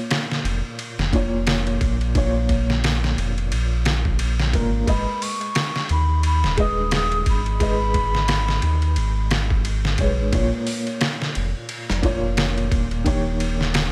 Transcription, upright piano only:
Already playing: A#2 A#3 F4 C#5
1.12 A#2 A#3 F4 C#5
2.15 A#2 A#3 F4 C#5
4.53 A#2 A#3 F4 A#4
4.86 G#3 G#4 B4 D#5
6.57 G#3 G#4 B4 D#5
7.59 G#3 G#4 B4 D#5
9.99 G#3 G#4 B4 C#5
10.32 A#2 A#3 F4 C#5
12.02 A#2 A#3 F4 C#5
13.04 D#3 A#3 G4 C#5

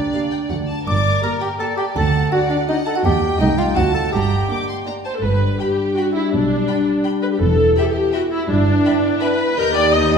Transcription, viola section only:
0.14 A#3 G4
0.51 A3 F#4
1.24 A#3 G4
1.61 A#3 G4
2.33 D4 F#4
2.69 D4 F#4
3.05 A#3 D#4
3.41 A3 D#4
3.77 C4 D#4
4.50 A#3 D4
4.87 A#3 D4
5.05 C5
5.14 A4
5.23 B4
5.60 G4
5.96 F#4
6.15 E4
6.32 D4
7.22 B4
7.33 G4
7.41 A4
7.77 G4
7.85 A4
7.92 G4
8.14 F#4
8.31 E4
8.49 D4
9.21 B4
9.58 A#4
9.75 D5
9.93 D#5

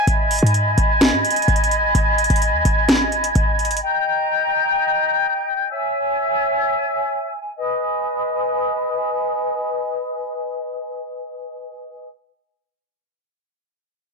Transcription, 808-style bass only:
0.07 G#1
0.43 G#2
0.78 G#1
1.13 G#2
1.48 G#1
1.95 G#1
2.30 G#1
2.54 D#2
2.65 G#1
3.36 G#1
3.71 G1

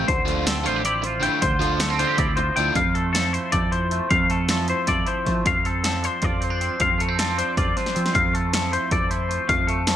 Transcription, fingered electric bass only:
0.08 D2
0.67 A1
1.43 D2
2.18 D2
2.57 D2
2.75 F2
3.53 F2
4.11 F2
4.88 F2
5.27 F3
5.46 F2
6.23 F2
6.80 F2
7.58 F2
7.96 F3
8.15 F2
8.92 F2
9.49 F2

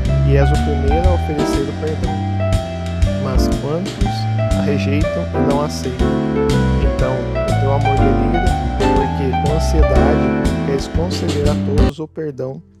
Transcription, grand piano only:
0.09 E5
0.42 F#5
0.91 G5
1.38 G3 A#3 D#4 E4
2.07 G5
2.40 E5
3.07 D5
3.37 A3 B3 D4 F4
4.06 G5
4.38 E5
5.04 D5
5.34 B3 C4 E4 G4
6.00 A3 C4 E4 F#4
6.36 A4
6.53 B4
6.85 C#5
7.03 D5
7.35 E5
7.52 F#5
7.85 G5
7.98 A3 B3 D4 F4 F5
8.34 F#5
8.51 G5
8.80 G#3 C4 D4 G4 A5
9.01 G#5
9.33 G5
9.49 E5
9.82 D5
9.95 A3 C4 E4 F#4
11.77 A2 B3 C4 D4 G4

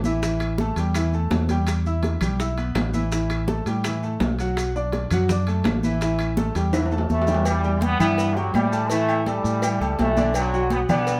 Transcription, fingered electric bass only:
Already playing: A1
0.76 E2
1.31 E2
2.21 B1
2.75 A1
3.66 A2
4.20 B1
5.11 F#2
5.65 A1
6.55 E2
7.10 E2
7.99 G2
8.54 A2
9.44 A2
9.80 C#2
9.99 B1
10.89 B2

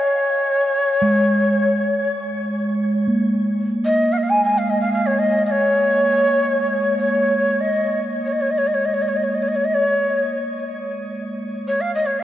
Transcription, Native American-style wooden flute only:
Already playing: C#5
3.85 D#5
4.12 F5
4.18 D#5
4.23 F5
4.30 G#5
4.44 G#5
4.58 F5
4.70 D#5
4.81 F5
4.93 F5
5.06 C#5
5.19 D#5
5.46 D#5
5.51 C#5
6.98 C#5
7.61 D#5
8.26 C#5
8.32 D#5
8.41 C#5
8.51 D#5
8.58 C#5
8.67 D#5
8.74 C#5
8.85 D#5
8.94 C#5
9.02 D#5
9.08 C#5
9.16 D#5
9.23 C#5
9.34 D#5
9.42 C#5
9.48 D#5
9.55 C#5
9.64 D#5
9.74 C#5
11.67 C#5
11.81 F5
11.95 D#5
12.06 C#5
12.20 F5

